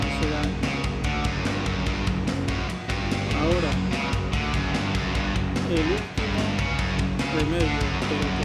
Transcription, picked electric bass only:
0.03 0.21 C#2 loud
0.23 0.42 F#1 medium
0.43 0.62 F#1 medium
0.63 0.82 C#2 medium
0.84 1.03 F#1 medium
1.04 1.23 D2 medium
1.25 1.44 F#1 medium
1.45 1.64 G1 medium
1.66 1.85 F#1 medium
1.87 2.06 G1 loud
2.07 2.25 F#1 medium
2.26 2.46 F#1 medium
2.49 2.67 F#1 loud
2.68 muted picked electric bass stroke soft
2.89 3.27 G1 medium
3.31 3.50 C#2 medium
3.51 3.70 F#1 medium
3.72 3.91 F#1 medium
3.92 4.11 C#2 medium
4.13 4.32 F#1 medium
4.33 4.52 D2 medium
4.54 4.73 F#1 loud
4.75 4.93 G1 medium
4.94 5.13 F#1 loud
5.15 5.34 G1 medium
5.36 5.55 F#1 medium
5.57 5.75 F#1 medium
5.76 5.95 F#1 loud
5.96 muted picked electric bass stroke soft
6.18 6.56 G1 loud
6.59 6.78 C#2 medium
6.79 6.98 F#1 loud
6.99 7.18 F#1 medium
7.20 7.39 C#2 medium
7.40 7.59 F#1 medium
7.61 7.80 D2 medium
7.81 8.00 F#1 medium
8.02 8.21 G1 loud
8.22 8.41 F#1 medium

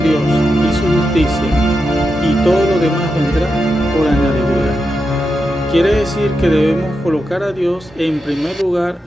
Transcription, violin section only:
0.00 0.21 F5 soft
0.22 0.53 F5 medium
0.54 0.85 F5 soft
0.86 1.18 F5 soft
1.19 1.50 F5 soft
1.51 1.84 F5 medium
1.85 2.15 F5 soft
2.16 2.47 F5 soft
2.48 2.80 F5 soft
2.81 3.13 F5 soft
3.15 3.47 F5 soft
3.48 3.79 F5 soft
3.80 4.12 F5 soft
4.12 4.44 C#5 soft
4.45 4.77 C#5 soft
4.78 5.09 C#5 soft
5.10 5.42 C#5 soft
5.43 5.75 C#5 soft
5.76 6.07 C#5 soft
6.09 6.40 C#5 soft
6.41 6.73 C#5 soft

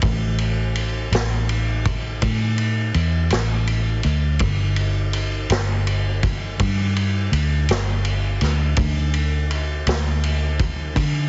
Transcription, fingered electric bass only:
0.03 1.08 A1 medium
1.12 2.17 A1 medium
2.22 2.91 A2 loud
2.95 3.28 E2 medium
3.31 4.00 A1 medium
4.05 4.38 D2 loud
4.41 5.46 G1 loud
5.50 6.55 G1 medium
6.59 7.28 G2 loud
7.32 7.66 D2 medium
7.69 8.37 G1 medium
8.42 8.75 D2 loud
8.78 9.83 D2 loud
9.87 10.92 D2 loud
10.96 11.28 D3 loud

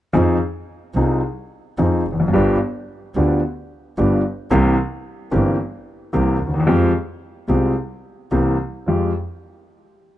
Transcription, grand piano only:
0.13 0.36 F2 medium
0.13 0.36 F3 medium
0.13 0.36 C4 soft
0.13 0.36 D#4 soft
0.13 0.36 G#4 soft
0.95 1.19 C2 soft
0.95 1.19 C3 soft
0.95 1.19 F3 soft
0.95 1.19 C4 soft
0.95 1.19 D#4 soft
0.95 1.19 G#4 soft
1.78 2.01 F2 soft
1.78 2.02 F3 soft
1.78 2.01 C4 soft
1.78 2.01 D#4 soft
1.78 2.02 G#4 soft
2.12 2.19 E2 soft
2.20 2.26 F2 soft
2.28 2.34 F#2 soft
2.33 2.56 G1 medium
2.33 2.56 G2 medium
2.33 2.56 F3 medium
2.33 2.56 B3 soft
2.33 2.56 D4 soft
2.33 2.56 G4 medium
3.16 3.39 D2 soft
3.16 3.39 D3 soft
3.16 3.39 F3 soft
3.16 3.39 B3 soft
3.16 3.39 D4 soft
3.16 3.39 G4 soft
3.98 4.20 G1 soft
3.98 4.20 G2 soft
3.98 4.20 F3 soft
3.98 4.20 B3 soft
3.98 4.20 D4 soft
3.98 4.20 G4 soft
4.50 4.74 C2 medium
4.50 4.74 C3 medium
4.50 4.74 E3 medium
4.50 4.74 A#3 soft
4.50 4.74 C4 soft
4.50 4.74 G4 medium
5.31 5.55 G1 soft
5.31 5.55 G2 soft
5.31 5.55 E3 soft
5.31 5.55 A#3 soft
5.31 5.55 C4 soft
5.31 5.55 G4 soft
6.13 6.36 C2 soft
6.13 6.36 C3 soft
6.13 6.36 E3 soft
6.13 6.36 A#3 soft
6.13 6.36 C4 soft
6.13 6.36 G4 soft
6.47 6.54 D2 soft
6.54 6.61 D#2 soft
6.60 6.67 E2 medium
6.67 6.90 F2 medium
6.67 6.90 F3 medium
6.67 6.90 G#3 medium
6.67 6.90 C4 medium
6.67 6.90 G4 medium
7.48 7.72 C2 soft
7.48 7.72 C3 soft
7.48 7.71 F3 soft
7.48 7.72 G#3 soft
7.48 7.72 C4 soft
7.48 7.72 G4 soft
8.31 8.55 C2 soft
8.31 8.55 C3 soft
8.31 8.54 E3 soft
8.31 8.55 A#3 soft
8.31 8.55 C4 soft
8.31 8.55 G4 soft
8.87 9.10 F2 soft
8.87 9.10 G#3 soft
8.87 9.10 F4 soft
8.87 9.10 G4 soft

